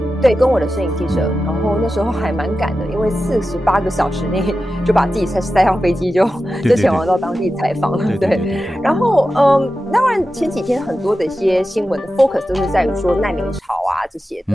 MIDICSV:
0, 0, Header, 1, 5, 480
1, 0, Start_track
1, 0, Tempo, 402685
1, 1435, Time_signature, 4, 2, 24, 8
1, 16197, End_track
2, 0, Start_track
2, 0, Title_t, "Synth texture"
2, 0, Program_c, 0, 99
2, 0, Note_on_c, 0, 62, 83
2, 0, Note_on_c, 0, 74, 84
2, 7204, Note_off_c, 0, 74, 0
2, 7205, Note_off_c, 0, 62, 0
2, 16197, End_track
3, 0, Start_track
3, 0, Title_t, "Tine electric piano"
3, 0, Program_c, 1, 4
3, 7194, Note_on_c, 1, 67, 74
3, 7281, Note_off_c, 1, 67, 0
3, 7435, Note_on_c, 1, 62, 73
3, 7487, Note_off_c, 1, 62, 0
3, 7555, Note_on_c, 1, 58, 74
3, 7641, Note_off_c, 1, 58, 0
3, 7674, Note_on_c, 1, 55, 76
3, 7761, Note_off_c, 1, 55, 0
3, 7794, Note_on_c, 1, 67, 70
3, 7881, Note_off_c, 1, 67, 0
3, 8034, Note_on_c, 1, 62, 73
3, 8086, Note_off_c, 1, 62, 0
3, 8154, Note_on_c, 1, 58, 76
3, 8241, Note_off_c, 1, 58, 0
3, 8275, Note_on_c, 1, 55, 69
3, 8361, Note_off_c, 1, 55, 0
3, 8395, Note_on_c, 1, 67, 73
3, 8481, Note_off_c, 1, 67, 0
3, 8634, Note_on_c, 1, 62, 77
3, 8686, Note_off_c, 1, 62, 0
3, 8754, Note_on_c, 1, 58, 72
3, 8841, Note_off_c, 1, 58, 0
3, 8875, Note_on_c, 1, 55, 70
3, 8961, Note_off_c, 1, 55, 0
3, 8994, Note_on_c, 1, 67, 72
3, 9081, Note_off_c, 1, 67, 0
3, 9236, Note_on_c, 1, 62, 71
3, 9287, Note_off_c, 1, 62, 0
3, 9356, Note_on_c, 1, 58, 74
3, 9442, Note_off_c, 1, 58, 0
3, 9475, Note_on_c, 1, 55, 74
3, 9561, Note_off_c, 1, 55, 0
3, 9595, Note_on_c, 1, 67, 76
3, 9681, Note_off_c, 1, 67, 0
3, 9836, Note_on_c, 1, 62, 71
3, 9887, Note_off_c, 1, 62, 0
3, 9955, Note_on_c, 1, 58, 72
3, 10041, Note_off_c, 1, 58, 0
3, 10075, Note_on_c, 1, 55, 76
3, 10162, Note_off_c, 1, 55, 0
3, 10195, Note_on_c, 1, 67, 74
3, 10281, Note_off_c, 1, 67, 0
3, 10434, Note_on_c, 1, 62, 74
3, 10486, Note_off_c, 1, 62, 0
3, 10554, Note_on_c, 1, 58, 79
3, 10641, Note_off_c, 1, 58, 0
3, 10675, Note_on_c, 1, 55, 73
3, 10761, Note_off_c, 1, 55, 0
3, 10795, Note_on_c, 1, 67, 69
3, 10882, Note_off_c, 1, 67, 0
3, 11036, Note_on_c, 1, 62, 77
3, 11087, Note_off_c, 1, 62, 0
3, 11155, Note_on_c, 1, 58, 72
3, 11242, Note_off_c, 1, 58, 0
3, 11276, Note_on_c, 1, 55, 71
3, 11362, Note_off_c, 1, 55, 0
3, 11395, Note_on_c, 1, 67, 73
3, 11481, Note_off_c, 1, 67, 0
3, 11635, Note_on_c, 1, 62, 70
3, 11687, Note_off_c, 1, 62, 0
3, 11754, Note_on_c, 1, 58, 72
3, 11841, Note_off_c, 1, 58, 0
3, 11876, Note_on_c, 1, 55, 76
3, 11962, Note_off_c, 1, 55, 0
3, 11995, Note_on_c, 1, 67, 77
3, 12082, Note_off_c, 1, 67, 0
3, 12235, Note_on_c, 1, 62, 71
3, 12287, Note_off_c, 1, 62, 0
3, 12356, Note_on_c, 1, 58, 75
3, 12442, Note_off_c, 1, 58, 0
3, 12476, Note_on_c, 1, 55, 78
3, 12562, Note_off_c, 1, 55, 0
3, 12597, Note_on_c, 1, 67, 72
3, 12682, Note_off_c, 1, 67, 0
3, 12837, Note_on_c, 1, 62, 73
3, 12888, Note_off_c, 1, 62, 0
3, 12956, Note_on_c, 1, 58, 76
3, 13042, Note_off_c, 1, 58, 0
3, 13076, Note_on_c, 1, 55, 74
3, 13162, Note_off_c, 1, 55, 0
3, 13197, Note_on_c, 1, 67, 74
3, 13282, Note_off_c, 1, 67, 0
3, 13437, Note_on_c, 1, 62, 77
3, 13488, Note_off_c, 1, 62, 0
3, 13557, Note_on_c, 1, 58, 70
3, 13642, Note_off_c, 1, 58, 0
3, 13677, Note_on_c, 1, 55, 75
3, 13762, Note_off_c, 1, 55, 0
3, 13797, Note_on_c, 1, 67, 74
3, 13882, Note_off_c, 1, 67, 0
3, 14037, Note_on_c, 1, 62, 74
3, 14088, Note_off_c, 1, 62, 0
3, 14155, Note_on_c, 1, 55, 73
3, 14269, Note_off_c, 1, 55, 0
3, 14276, Note_on_c, 1, 74, 95
3, 14327, Note_off_c, 1, 74, 0
3, 14395, Note_on_c, 1, 55, 80
3, 14509, Note_off_c, 1, 55, 0
3, 14636, Note_on_c, 1, 67, 73
3, 14722, Note_off_c, 1, 67, 0
3, 14756, Note_on_c, 1, 74, 98
3, 14842, Note_off_c, 1, 74, 0
3, 14997, Note_on_c, 1, 67, 102
3, 15082, Note_off_c, 1, 67, 0
3, 15117, Note_on_c, 1, 62, 78
3, 15230, Note_off_c, 1, 62, 0
3, 15236, Note_on_c, 1, 58, 76
3, 15350, Note_off_c, 1, 58, 0
3, 15358, Note_on_c, 1, 55, 98
3, 15470, Note_off_c, 1, 55, 0
3, 15597, Note_on_c, 1, 67, 103
3, 15683, Note_off_c, 1, 67, 0
3, 15718, Note_on_c, 1, 62, 79
3, 15830, Note_off_c, 1, 62, 0
3, 15838, Note_on_c, 1, 58, 80
3, 15950, Note_off_c, 1, 58, 0
3, 15958, Note_on_c, 1, 55, 100
3, 16071, Note_off_c, 1, 55, 0
3, 16197, End_track
4, 0, Start_track
4, 0, Title_t, "Analog synth pad"
4, 0, Program_c, 2, 89
4, 0, Note_on_c, 2, 50, 82
4, 0, Note_on_c, 2, 54, 74
4, 0, Note_on_c, 2, 57, 75
4, 0, Note_on_c, 2, 64, 75
4, 0, Note_on_c, 2, 69, 92
4, 3316, Note_off_c, 2, 54, 0
4, 3316, Note_off_c, 2, 57, 0
4, 3316, Note_off_c, 2, 69, 0
4, 3317, Note_off_c, 2, 50, 0
4, 3317, Note_off_c, 2, 64, 0
4, 3354, Note_on_c, 2, 48, 83
4, 3354, Note_on_c, 2, 53, 75
4, 3354, Note_on_c, 2, 56, 78
4, 3354, Note_on_c, 2, 65, 75
4, 3354, Note_on_c, 2, 68, 92
4, 7156, Note_off_c, 2, 48, 0
4, 7156, Note_off_c, 2, 53, 0
4, 7156, Note_off_c, 2, 56, 0
4, 7156, Note_off_c, 2, 65, 0
4, 7156, Note_off_c, 2, 68, 0
4, 7193, Note_on_c, 2, 55, 74
4, 7193, Note_on_c, 2, 67, 74
4, 7194, Note_on_c, 2, 50, 80
4, 7194, Note_on_c, 2, 58, 72
4, 7194, Note_on_c, 2, 70, 88
4, 13866, Note_off_c, 2, 55, 0
4, 13867, Note_off_c, 2, 50, 0
4, 13867, Note_off_c, 2, 58, 0
4, 13867, Note_off_c, 2, 67, 0
4, 13867, Note_off_c, 2, 70, 0
4, 14875, Note_on_c, 2, 70, 91
4, 14876, Note_on_c, 2, 50, 84
4, 14876, Note_on_c, 2, 55, 76
4, 14876, Note_on_c, 2, 58, 78
4, 14876, Note_on_c, 2, 67, 77
4, 16197, Note_off_c, 2, 50, 0
4, 16197, Note_off_c, 2, 55, 0
4, 16197, Note_off_c, 2, 58, 0
4, 16197, Note_off_c, 2, 67, 0
4, 16197, Note_off_c, 2, 70, 0
4, 16197, End_track
5, 0, Start_track
5, 0, Title_t, "Sub bass"
5, 0, Program_c, 3, 38
5, 0, Note_on_c, 3, 38, 86
5, 3331, Note_off_c, 3, 38, 0
5, 3355, Note_on_c, 3, 29, 86
5, 7171, Note_off_c, 3, 29, 0
5, 14876, Note_on_c, 3, 31, 85
5, 16197, Note_off_c, 3, 31, 0
5, 16197, End_track
0, 0, End_of_file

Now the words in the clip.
对，跟我的摄影记者，嗯、然后那时候还蛮赶的，因为四十八个小时内 就把自己塞塞上飞机就，就就前往到当地采访了。对对对，对，对，对。然后，嗯，当然前几天很多的一些新闻的 focus 都是在于说难民潮啊这些的。